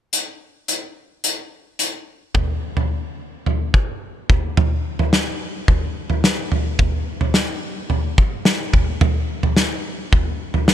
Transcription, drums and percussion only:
0.13 closed hi-hat soft
0.68 closed hi-hat soft
1.24 closed hi-hat soft
1.79 closed hi-hat soft
2.35 kick medium
2.35 floor tom medium
2.77 floor tom medium
3.46 floor tom soft
3.74 kick medium
4.30 kick medium
4.30 floor tom medium
4.57 floor tom medium
4.99 floor tom medium
5.13 snare medium
5.68 kick medium
5.68 floor tom medium
6.10 floor tom soft
6.24 snare medium
6.52 floor tom medium
6.79 kick loud
6.79 floor tom medium
7.21 floor tom medium
7.34 snare medium
7.90 floor tom medium
8.18 kick medium
8.45 snare medium
8.73 kick medium
8.73 floor tom medium
9.01 floor tom medium
9.43 floor tom medium
9.57 snare medium
10.13 kick medium
10.13 floor tom medium
10.54 floor tom soft
10.68 snare loud

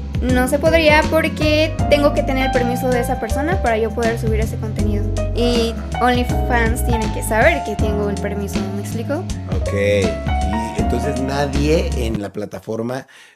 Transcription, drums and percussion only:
0.13 kick medium
0.13 shaker soft
0.29 kick loud
0.29 closed hi-hat medium
0.29 shaker medium
0.52 snare soft
0.52 shaker soft
0.66 kick medium
0.66 closed hi-hat medium
0.66 shaker soft
0.89 kick medium
0.89 high conga medium
0.89 shaker soft
1.02 snare loud
1.02 closed hi-hat medium
1.02 shaker medium
1.26 high conga medium
1.26 shaker soft
1.41 kick medium
1.41 closed hi-hat medium
1.41 low conga medium
1.41 shaker soft
1.64 shaker soft
1.79 kick loud
1.79 closed hi-hat medium
1.79 shaker medium
2.02 shaker soft
2.16 closed hi-hat medium
2.16 high conga soft
2.16 shaker soft
2.40 shaker soft
2.53 snare loud
2.53 closed hi-hat medium
2.53 shaker medium
2.77 shaker soft
2.92 closed hi-hat medium
2.92 low conga medium
2.92 shaker medium
3.14 shaker soft
3.30 closed hi-hat medium
3.30 shaker medium
3.52 kick loud
3.52 snare soft
3.52 shaker soft
3.66 closed hi-hat medium
3.66 shaker soft
3.90 high conga medium
3.90 shaker soft
4.03 snare loud
4.03 closed hi-hat medium
4.03 shaker medium
4.27 kick medium
4.27 high conga medium
4.27 shaker soft
4.42 closed hi-hat medium
4.42 low conga medium
4.42 shaker soft
4.65 shaker soft
4.79 kick loud
4.79 closed hi-hat medium
4.79 shaker medium
5.03 high conga soft
5.03 shaker soft
5.17 closed hi-hat medium
5.17 high conga soft
5.17 shaker soft
5.40 shaker soft
5.53 snare loud
5.53 closed hi-hat medium
5.53 shaker medium
5.76 high conga medium
5.76 shaker soft
5.92 closed hi-hat medium
5.92 low conga medium
5.92 shaker medium
6.14 kick medium
6.14 shaker medium
6.29 kick loud
6.29 closed hi-hat medium
6.29 shaker medium
6.52 shaker soft
6.66 kick medium
6.66 closed hi-hat medium
6.66 shaker soft
6.89 kick medium
6.89 high conga medium
6.89 shaker soft
7.02 snare loud
7.02 closed hi-hat medium
7.02 low conga medium
7.02 shaker medium
7.26 high conga medium
7.26 shaker soft
7.42 kick medium
7.42 open hi-hat soft
7.42 low conga medium
7.42 shaker soft
7.65 closed hi-hat medium
7.65 shaker soft
7.79 kick loud
7.79 closed hi-hat medium
7.79 shaker medium
8.02 shaker soft
8.17 closed hi-hat medium
8.17 high conga soft
8.17 shaker soft
8.40 shaker soft
8.53 snare loud
8.53 closed hi-hat medium
8.53 shaker medium
8.76 shaker soft
8.91 closed hi-hat medium
8.91 low conga medium
8.91 shaker medium
9.14 shaker medium
9.29 closed hi-hat medium
9.29 shaker medium
9.52 kick loud
9.52 snare soft
9.52 shaker soft
9.66 closed hi-hat medium
9.66 shaker soft
9.90 high conga medium
9.90 shaker soft
10.02 snare loud
10.02 closed hi-hat loud
10.02 shaker medium
10.26 kick loud
10.26 high conga medium
10.26 shaker soft
10.41 closed hi-hat medium
10.41 low conga medium
10.41 shaker soft
10.65 shaker soft
10.79 kick medium
10.79 closed hi-hat medium
10.79 shaker medium
11.02 shaker soft
11.16 closed hi-hat medium
11.16 high conga soft
11.16 shaker soft
11.40 shaker soft
11.53 snare loud
11.53 closed hi-hat medium
11.53 shaker medium
11.76 shaker soft
11.91 closed hi-hat medium
11.91 low conga medium
11.91 shaker medium
12.13 shaker medium

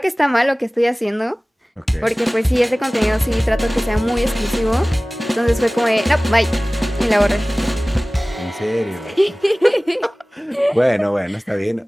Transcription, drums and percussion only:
1.88 kick loud
1.88 closed hi-hat medium
2.07 closed hi-hat medium
2.17 snare soft
2.26 snare loud
2.26 closed hi-hat medium
2.45 kick loud
2.45 closed hi-hat medium
2.55 snare soft
2.64 closed hi-hat medium
2.84 closed hi-hat medium
2.93 snare medium
3.02 snare loud
3.02 closed hi-hat medium
3.12 snare soft
3.21 kick loud
3.21 closed hi-hat medium
3.31 snare medium
3.39 kick loud
3.39 closed hi-hat medium
3.59 snare soft
3.59 closed hi-hat medium
3.69 snare soft
3.77 snare loud
3.77 closed hi-hat medium
3.96 kick medium
3.96 closed hi-hat medium
4.07 snare soft
4.17 closed hi-hat medium
4.26 snare medium
4.35 snare soft
4.35 open hi-hat medium
4.44 snare soft
4.53 snare loud
4.53 closed hi-hat medium
4.64 snare soft
4.72 snare soft
4.72 closed hi-hat medium
4.83 snare soft
4.92 kick loud
4.92 closed hi-hat loud
5.11 closed hi-hat medium
5.20 snare soft
5.29 snare loud
5.29 closed hi-hat medium
5.48 kick loud
5.48 closed hi-hat medium
5.59 snare soft
5.67 closed hi-hat medium
5.77 snare soft
5.86 closed hi-hat medium
5.96 snare soft
6.05 snare loud
6.05 closed hi-hat medium
6.15 snare soft
6.25 snare loud
6.25 closed hi-hat medium
6.44 snare soft
6.44 closed hi-hat medium
6.53 snare loud
6.53 closed hi-hat medium
6.63 snare soft
6.73 snare soft
6.73 closed hi-hat medium
6.82 snare loud
6.82 closed hi-hat medium
6.91 snare soft
7.00 snare loud
7.00 closed hi-hat medium
7.10 snare loud
7.10 closed hi-hat medium
7.20 snare loud
7.20 closed hi-hat medium
7.29 snare loud
7.29 closed hi-hat medium
7.39 snare medium
7.39 open hi-hat medium
7.49 snare soft
7.58 snare medium
7.58 closed hi-hat medium
7.62 snare medium
7.62 closed hi-hat medium
7.67 snare loud
7.67 closed hi-hat medium
7.76 snare soft
7.76 closed hi-hat medium
7.86 snare soft
7.95 kick loud
7.95 snare medium
8.14 kick loud
8.14 crash medium

